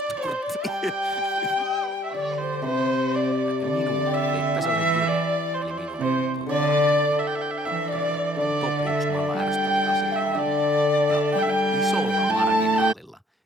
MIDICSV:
0, 0, Header, 1, 6, 480
1, 0, Start_track
1, 0, Tempo, 986842
1, 320, Time_signature, 2, 2, 24, 8
1, 1769, Tempo, 947867
1, 4169, Tempo, 988468
1, 5609, Tempo, 946372
1, 6416, End_track
2, 0, Start_track
2, 0, Title_t, "Hammered dulcimer"
2, 0, Program_c, 0, 15
2, 0, Note_on_c, 0, 74, 58
2, 86, Note_on_c, 0, 72, 53
2, 316, Note_on_c, 0, 79, 57
2, 1040, Note_off_c, 0, 74, 0
2, 1042, Note_on_c, 0, 74, 62
2, 1172, Note_off_c, 0, 72, 0
2, 1173, Note_on_c, 0, 72, 48
2, 1282, Note_off_c, 0, 72, 0
2, 1284, Note_on_c, 0, 72, 58
2, 1323, Note_off_c, 0, 79, 0
2, 1527, Note_off_c, 0, 74, 0
2, 1529, Note_on_c, 0, 74, 58
2, 1769, Note_off_c, 0, 74, 0
2, 1771, Note_on_c, 0, 74, 67
2, 1984, Note_on_c, 0, 79, 59
2, 2024, Note_on_c, 0, 76, 85
2, 2255, Note_off_c, 0, 76, 0
2, 2257, Note_on_c, 0, 76, 71
2, 2601, Note_off_c, 0, 72, 0
2, 2970, Note_on_c, 0, 72, 76
2, 3017, Note_off_c, 0, 74, 0
2, 3033, Note_off_c, 0, 79, 0
2, 3215, Note_on_c, 0, 74, 83
2, 3418, Note_off_c, 0, 76, 0
2, 3811, Note_on_c, 0, 76, 67
2, 3938, Note_off_c, 0, 74, 0
2, 3940, Note_on_c, 0, 74, 74
2, 4183, Note_off_c, 0, 74, 0
2, 4185, Note_on_c, 0, 74, 66
2, 4301, Note_off_c, 0, 72, 0
2, 4420, Note_off_c, 0, 76, 0
2, 4422, Note_on_c, 0, 76, 66
2, 4535, Note_off_c, 0, 74, 0
2, 4537, Note_on_c, 0, 74, 57
2, 4660, Note_on_c, 0, 79, 65
2, 4695, Note_off_c, 0, 79, 0
2, 4697, Note_on_c, 0, 79, 50
2, 4731, Note_off_c, 0, 79, 0
2, 4733, Note_on_c, 0, 79, 53
2, 4766, Note_off_c, 0, 79, 0
2, 4768, Note_on_c, 0, 79, 40
2, 4798, Note_off_c, 0, 79, 0
2, 4800, Note_on_c, 0, 79, 50
2, 4840, Note_off_c, 0, 79, 0
2, 4842, Note_on_c, 0, 79, 42
2, 4875, Note_off_c, 0, 79, 0
2, 4877, Note_on_c, 0, 79, 45
2, 4920, Note_off_c, 0, 79, 0
2, 4922, Note_on_c, 0, 79, 43
2, 4949, Note_off_c, 0, 79, 0
2, 4951, Note_on_c, 0, 79, 48
2, 4982, Note_off_c, 0, 79, 0
2, 4984, Note_on_c, 0, 79, 44
2, 5014, Note_off_c, 0, 79, 0
2, 5016, Note_on_c, 0, 79, 54
2, 5055, Note_off_c, 0, 79, 0
2, 5057, Note_on_c, 0, 79, 46
2, 5124, Note_off_c, 0, 74, 0
2, 5126, Note_on_c, 0, 74, 67
2, 5487, Note_off_c, 0, 76, 0
2, 5489, Note_on_c, 0, 76, 77
2, 5598, Note_off_c, 0, 79, 0
2, 5600, Note_on_c, 0, 79, 78
2, 5670, Note_off_c, 0, 79, 0
2, 5672, Note_on_c, 0, 79, 75
2, 5971, Note_off_c, 0, 79, 0
2, 5973, Note_on_c, 0, 79, 68
2, 6094, Note_on_c, 0, 81, 87
2, 6306, Note_off_c, 0, 81, 0
2, 6308, Note_on_c, 0, 81, 65
2, 6345, Note_off_c, 0, 79, 0
2, 6347, Note_on_c, 0, 79, 84
2, 6353, Note_off_c, 0, 74, 0
2, 6416, Note_off_c, 0, 76, 0
2, 6416, Note_off_c, 0, 79, 0
2, 6416, Note_off_c, 0, 81, 0
2, 6416, End_track
3, 0, Start_track
3, 0, Title_t, "Dizi"
3, 0, Program_c, 1, 73
3, 0, Note_on_c, 1, 74, 74
3, 94, Note_on_c, 1, 72, 61
3, 101, Note_off_c, 1, 74, 0
3, 215, Note_on_c, 1, 74, 56
3, 222, Note_off_c, 1, 72, 0
3, 333, Note_on_c, 1, 81, 67
3, 340, Note_off_c, 1, 74, 0
3, 357, Note_on_c, 1, 79, 73
3, 362, Note_off_c, 1, 81, 0
3, 1044, Note_off_c, 1, 79, 0
3, 1047, Note_on_c, 1, 74, 61
3, 1158, Note_off_c, 1, 74, 0
3, 1174, Note_on_c, 1, 72, 61
3, 1284, Note_off_c, 1, 72, 0
3, 1289, Note_on_c, 1, 72, 69
3, 1542, Note_on_c, 1, 74, 68
3, 1549, Note_off_c, 1, 72, 0
3, 1579, Note_on_c, 1, 72, 56
3, 1586, Note_off_c, 1, 74, 0
3, 1616, Note_on_c, 1, 74, 65
3, 1623, Note_off_c, 1, 72, 0
3, 1771, Note_off_c, 1, 74, 0
3, 1775, Note_on_c, 1, 76, 78
3, 1792, Note_on_c, 1, 74, 85
3, 1797, Note_off_c, 1, 76, 0
3, 2264, Note_on_c, 1, 79, 82
3, 2271, Note_off_c, 1, 74, 0
3, 2284, Note_on_c, 1, 76, 89
3, 2290, Note_off_c, 1, 79, 0
3, 2470, Note_off_c, 1, 76, 0
3, 2470, Note_on_c, 1, 76, 57
3, 2506, Note_off_c, 1, 76, 0
3, 2506, Note_on_c, 1, 76, 68
3, 2531, Note_on_c, 1, 74, 74
3, 2536, Note_off_c, 1, 76, 0
3, 2742, Note_off_c, 1, 74, 0
3, 2982, Note_on_c, 1, 72, 75
3, 3092, Note_off_c, 1, 72, 0
3, 3216, Note_on_c, 1, 74, 105
3, 3549, Note_off_c, 1, 74, 0
3, 3804, Note_on_c, 1, 79, 69
3, 3823, Note_on_c, 1, 76, 75
3, 3828, Note_off_c, 1, 79, 0
3, 3923, Note_on_c, 1, 74, 66
3, 3930, Note_off_c, 1, 76, 0
3, 4163, Note_off_c, 1, 74, 0
3, 4166, Note_on_c, 1, 74, 80
3, 4403, Note_on_c, 1, 79, 64
3, 4411, Note_off_c, 1, 74, 0
3, 4422, Note_on_c, 1, 76, 70
3, 4427, Note_off_c, 1, 79, 0
3, 4654, Note_on_c, 1, 79, 87
3, 4662, Note_off_c, 1, 76, 0
3, 5015, Note_on_c, 1, 76, 67
3, 5023, Note_off_c, 1, 79, 0
3, 5133, Note_on_c, 1, 74, 86
3, 5140, Note_off_c, 1, 76, 0
3, 5604, Note_off_c, 1, 74, 0
3, 5607, Note_on_c, 1, 79, 93
3, 5672, Note_off_c, 1, 79, 0
3, 5680, Note_on_c, 1, 79, 90
3, 5953, Note_off_c, 1, 79, 0
3, 5973, Note_on_c, 1, 79, 84
3, 6064, Note_on_c, 1, 84, 68
3, 6071, Note_off_c, 1, 79, 0
3, 6093, Note_on_c, 1, 81, 90
3, 6101, Note_off_c, 1, 84, 0
3, 6333, Note_off_c, 1, 81, 0
3, 6333, Note_on_c, 1, 81, 83
3, 6351, Note_on_c, 1, 79, 90
3, 6356, Note_off_c, 1, 81, 0
3, 6416, Note_off_c, 1, 79, 0
3, 6416, End_track
4, 0, Start_track
4, 0, Title_t, "Erhu"
4, 0, Program_c, 2, 110
4, 0, Note_on_c, 2, 74, 103
4, 82, Note_on_c, 2, 72, 80
4, 89, Note_off_c, 2, 74, 0
4, 202, Note_on_c, 2, 74, 70
4, 210, Note_off_c, 2, 72, 0
4, 319, Note_on_c, 2, 79, 87
4, 326, Note_off_c, 2, 74, 0
4, 989, Note_off_c, 2, 79, 0
4, 992, Note_on_c, 2, 76, 46
4, 1036, Note_on_c, 2, 74, 69
4, 1043, Note_off_c, 2, 76, 0
4, 1158, Note_on_c, 2, 72, 60
4, 1165, Note_off_c, 2, 74, 0
4, 1279, Note_off_c, 2, 72, 0
4, 1282, Note_on_c, 2, 72, 84
4, 1531, Note_on_c, 2, 74, 78
4, 1538, Note_off_c, 2, 72, 0
4, 1765, Note_off_c, 2, 74, 0
4, 1768, Note_on_c, 2, 74, 81
4, 2021, Note_on_c, 2, 76, 86
4, 2029, Note_off_c, 2, 74, 0
4, 2259, Note_off_c, 2, 76, 0
4, 2262, Note_on_c, 2, 76, 105
4, 2501, Note_on_c, 2, 74, 91
4, 2508, Note_off_c, 2, 76, 0
4, 2732, Note_on_c, 2, 72, 73
4, 2740, Note_off_c, 2, 74, 0
4, 2773, Note_on_c, 2, 74, 67
4, 2781, Note_off_c, 2, 72, 0
4, 2816, Note_on_c, 2, 72, 77
4, 2823, Note_off_c, 2, 74, 0
4, 2851, Note_on_c, 2, 74, 77
4, 2859, Note_off_c, 2, 72, 0
4, 2903, Note_on_c, 2, 72, 61
4, 2910, Note_off_c, 2, 74, 0
4, 2934, Note_on_c, 2, 74, 69
4, 2942, Note_off_c, 2, 72, 0
4, 2979, Note_on_c, 2, 72, 80
4, 2987, Note_off_c, 2, 74, 0
4, 3099, Note_off_c, 2, 72, 0
4, 3219, Note_on_c, 2, 74, 104
4, 3570, Note_on_c, 2, 76, 74
4, 3578, Note_off_c, 2, 74, 0
4, 3609, Note_on_c, 2, 79, 75
4, 3617, Note_off_c, 2, 76, 0
4, 3649, Note_on_c, 2, 76, 81
4, 3656, Note_off_c, 2, 79, 0
4, 3680, Note_on_c, 2, 79, 71
4, 3687, Note_off_c, 2, 76, 0
4, 3728, Note_on_c, 2, 76, 73
4, 3736, Note_off_c, 2, 79, 0
4, 3762, Note_on_c, 2, 79, 82
4, 3770, Note_off_c, 2, 76, 0
4, 3803, Note_on_c, 2, 76, 92
4, 3810, Note_off_c, 2, 79, 0
4, 3925, Note_off_c, 2, 76, 0
4, 3928, Note_on_c, 2, 74, 92
4, 4153, Note_off_c, 2, 74, 0
4, 4168, Note_on_c, 2, 74, 97
4, 4407, Note_on_c, 2, 76, 85
4, 4414, Note_off_c, 2, 74, 0
4, 4528, Note_off_c, 2, 76, 0
4, 4531, Note_on_c, 2, 74, 81
4, 4667, Note_on_c, 2, 79, 96
4, 4675, Note_off_c, 2, 74, 0
4, 5034, Note_on_c, 2, 76, 79
4, 5042, Note_off_c, 2, 79, 0
4, 5147, Note_on_c, 2, 74, 99
4, 5154, Note_off_c, 2, 76, 0
4, 5632, Note_on_c, 2, 79, 92
4, 5640, Note_off_c, 2, 74, 0
4, 5652, Note_on_c, 2, 76, 84
4, 5659, Note_off_c, 2, 79, 0
4, 5688, Note_on_c, 2, 79, 104
4, 5696, Note_off_c, 2, 76, 0
4, 5977, Note_off_c, 2, 79, 0
4, 5983, Note_on_c, 2, 79, 100
4, 6097, Note_on_c, 2, 81, 114
4, 6105, Note_off_c, 2, 79, 0
4, 6337, Note_on_c, 2, 79, 104
4, 6344, Note_off_c, 2, 81, 0
4, 6416, Note_off_c, 2, 79, 0
4, 6416, End_track
5, 0, Start_track
5, 0, Title_t, "Cello"
5, 0, Program_c, 3, 42
5, 1046, Note_on_c, 3, 50, 63
5, 1296, Note_on_c, 3, 48, 76
5, 1304, Note_off_c, 3, 50, 0
5, 1770, Note_on_c, 3, 50, 73
5, 1777, Note_off_c, 3, 48, 0
5, 2256, Note_on_c, 3, 52, 99
5, 2264, Note_off_c, 3, 50, 0
5, 2738, Note_off_c, 3, 52, 0
5, 2965, Note_on_c, 3, 48, 84
5, 3083, Note_off_c, 3, 48, 0
5, 3212, Note_on_c, 3, 50, 99
5, 3547, Note_off_c, 3, 50, 0
5, 3804, Note_on_c, 3, 52, 70
5, 4173, Note_on_c, 3, 50, 84
5, 4180, Note_off_c, 3, 52, 0
5, 4640, Note_on_c, 3, 55, 67
5, 4647, Note_off_c, 3, 50, 0
5, 5134, Note_on_c, 3, 50, 81
5, 5141, Note_off_c, 3, 55, 0
5, 5613, Note_on_c, 3, 55, 73
5, 5620, Note_off_c, 3, 50, 0
5, 5681, Note_off_c, 3, 55, 0
5, 5685, Note_on_c, 3, 55, 80
5, 6091, Note_on_c, 3, 57, 103
5, 6098, Note_off_c, 3, 55, 0
5, 6416, Note_off_c, 3, 57, 0
5, 6416, End_track
6, 0, Start_track
6, 0, Title_t, "Hammered dulcimer"
6, 0, Program_c, 4, 15
6, 310, Note_on_c, 4, 55, 50
6, 1274, Note_on_c, 4, 48, 58
6, 1763, Note_off_c, 4, 55, 0
6, 2243, Note_on_c, 4, 52, 59
6, 2250, Note_off_c, 4, 48, 0
6, 3201, Note_on_c, 4, 50, 59
6, 3680, Note_off_c, 4, 52, 0
6, 4157, Note_off_c, 4, 50, 0
6, 4163, Note_on_c, 4, 50, 55
6, 5119, Note_off_c, 4, 50, 0
6, 5125, Note_on_c, 4, 50, 58
6, 6088, Note_on_c, 4, 45, 61
6, 6416, Note_off_c, 4, 45, 0
6, 6416, Note_off_c, 4, 50, 0
6, 6416, End_track
0, 0, End_of_file